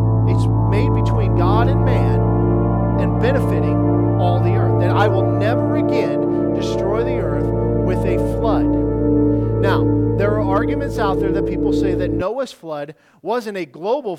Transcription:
Already playing: A1 A2 F3 C4 D4 F4 A4 D5
0.66 A#4
8.57 E4

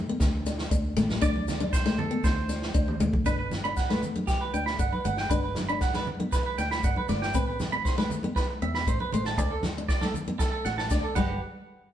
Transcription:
0.09 B3
0.20 D2, kick, snare, low conga, maracas
0.46 D4, snare, maracas
0.58 snare
0.71 D2 D4, kick, maracas
0.96 A1 A3, snare, low conga, maracas
1.09 snare, high conga
1.21 D2 D4 D5, kick, snare, maracas
1.36 high conga
1.48 snare, low conga, maracas
1.60 D4, high conga
1.73 C5, kick, snare, maracas
1.86 A3, snare
1.98 A4, high conga, low conga
2.11 B3
2.24 D2 C5, kick, snare, low conga, maracas
2.49 D4, snare, maracas
2.62 snare
2.74 D2 D4, kick, maracas
2.88 mid tom
3.00 D2 A3, mid tom, low conga, maracas
3.13 kick, high conga
3.26 G1 D4 B4, kick, snare, low conga, maracas
3.39 B4
3.51 snare, high conga, low conga, maracas
3.64 D4 B5
3.77 F#5, kick, snare, maracas
3.89 A3 B4, snare, high conga
4.03 low conga, maracas
4.16 B3, high conga
4.27 G4, kick, snare, maracas
4.41 B4
4.54 D2 D4 G5, maracas
4.66 B5, snare
4.79 G1 D4 F#5, kick, maracas
4.92 B4, high conga
5.05 G1 A3 F#5, low conga, maracas
5.17 G5, snare
5.30 G1 D4 B4, kick, low conga, maracas
5.43 B4
5.55 snare, high conga, low conga, maracas
5.69 D4 B5
5.81 F#5, kick, snare, maracas
5.94 F#3 B4, snare, high conga
6.07 low conga
6.20 B3, high conga
6.32 B4, kick, snare, maracas
6.46 B4
6.58 D2 D4 G5, snare, maracas
6.71 B5, snare
6.83 G1 D4 F#5, kick, maracas
6.96 B4, high conga
7.09 G1 A3 D5, snare, low conga, maracas
7.22 G5, snare
7.34 A1 C4 B4, kick, low conga, maracas
7.47 B4
7.60 snare, high conga, low conga, maracas
7.72 C4 B5
7.85 C5, kick, snare, maracas
7.98 A3 B4, snare, high conga
8.10 low conga, maracas
8.23 B3, high conga
8.36 B4, kick, snare, maracas
8.49 muted clean electric guitar stroke
8.62 E2 C4 E5
8.74 B5, snare
8.87 A1 C4 C5, kick, maracas
9.00 B4, high conga
9.13 A1 A3 C5, low conga, maracas
9.25 A5, snare
9.37 D2 D4 D5, kick, snare, low conga, maracas
9.51 A4
9.63 snare, high conga, low conga, maracas
9.78 D4
9.88 D5, kick, snare, maracas
10.01 A3 A4, snare, high conga
10.14 low conga, maracas
10.28 B3, high conga
10.39 A4, kick, snare, maracas
10.52 A4
10.65 A1 F#4 F#5, snare, maracas
10.78 A5, snare
10.90 D2 D4 D5, kick, snare, maracas
11.03 A4
11.15 G1 G3 G4 B4 F#5, kick, crash, high conga, maracas

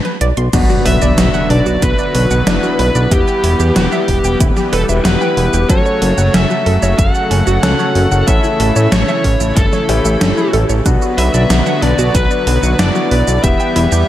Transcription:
0.05 B4, closed hi-hat
0.21 B1 D5, closed hi-hat
0.37 B1 C6, closed hi-hat
0.53 B1 D3 F#3 B3 D4 F#4 B4, kick, closed hi-hat, crash, impact, shaker
0.70 F#4, shaker
0.86 B1 B4 E5, open hi-hat
1.02 B1 D5, shaker
1.18 B1, snare, closed hi-hat, shaker
1.34 F#5, shaker
1.50 B1 D4 D5, open hi-hat
1.66 B1 F#4, shaker
1.82 B1 B4, kick, closed hi-hat, shaker
1.99 D5, shaker
2.15 B1, open hi-hat
2.31 B1 F#5, shaker
2.47 F#1 B3 D4 E4, snare, closed hi-hat, shaker
2.63 F#4, shaker
2.79 B1 B4, open hi-hat
2.95 B1 D5, shaker
3.11 E1 E3 G3 B3 E4 G4 B4, kick, closed hi-hat, shaker
3.28 G5, shaker
3.44 E1 E4, open hi-hat
3.60 E2 G4, shaker
3.76 E1 G4 B4, snare, closed hi-hat, shaker
3.92 E5, shaker
4.08 E1, kick, open hi-hat
4.24 E1 G5, shaker
4.40 D1 E4, kick, closed hi-hat, shaker
4.57 G4, snare, shaker
4.73 E1 A4 B4, open hi-hat
4.89 E1 E5, shaker
5.05 E1 B3 E4 G4 B4, snare, closed hi-hat, shaker
5.21 G5, shaker
5.37 E1 E4, open hi-hat
5.53 E1 G4, shaker
5.69 F#1 C#3 F#3 A3 C#4 F#4 A4 C#5, kick, closed hi-hat, shaker
5.86 C#5, shaker
6.02 F#1, open hi-hat
6.18 F#1 F#5, shaker
6.34 F#1 C#4 E5, snare, closed hi-hat, shaker
6.50 F#4, shaker
6.66 F#1 A4, open hi-hat
6.83 F#1 C#5, shaker
6.99 F#1 F#5, kick, closed hi-hat, shaker
7.15 F#5, shaker
7.31 F#1 C#4, open hi-hat
7.47 F#1 F#4, shaker
7.63 C#2 C#4 F#4 A4 F#5, snare, closed hi-hat, shaker
7.79 C#5, shaker
7.95 F#1, open hi-hat
8.12 F#1 F#5, shaker
8.28 A1 E3 C#4 E4 A4 E5, kick, closed hi-hat, shaker
8.44 E4, shaker
8.60 A1 A4, open hi-hat
8.76 A2 C#5, shaker
8.92 A1 C#5, snare, closed hi-hat, shaker
9.08 E5, shaker
9.24 A1 C#4, kick, open hi-hat
9.40 A1 E4, shaker
9.57 G1 A4, kick, closed hi-hat, shaker
9.73 C#5, snare, shaker
9.89 A1 C#4 E4 G4, open hi-hat
10.05 A1 E5, shaker
10.21 G1 C#4, snare, closed hi-hat, shaker
10.37 E4, shaker
10.53 A1 A4, open hi-hat
10.70 A1 C#5, shaker
10.86 B1 D3 F#3 B3 D4 F#4 B4, kick, closed hi-hat, shaker
11.02 F#4, shaker
11.18 B1 B4 E5, open hi-hat
11.34 B1 D5, shaker
11.50 B1, snare, closed hi-hat, shaker
11.66 F#5, shaker
11.82 B1 D4 D5, open hi-hat
11.99 B1 F#4, shaker
12.15 B1 B4, kick, closed hi-hat, shaker
12.31 D5, shaker
12.47 B1, open hi-hat
12.63 B1 F#5, shaker
12.79 F#1 B3 D4 E4 D5, snare, closed hi-hat, shaker
12.95 F#4, shaker
13.11 B1 B4, open hi-hat
13.28 B1 D5, shaker
13.43 E1 E3 G3 B3 E4 G4 B4 E5, kick, closed hi-hat, shaker
13.60 G5, shaker
13.76 E1 E4, open hi-hat
13.92 E2 G4, shaker

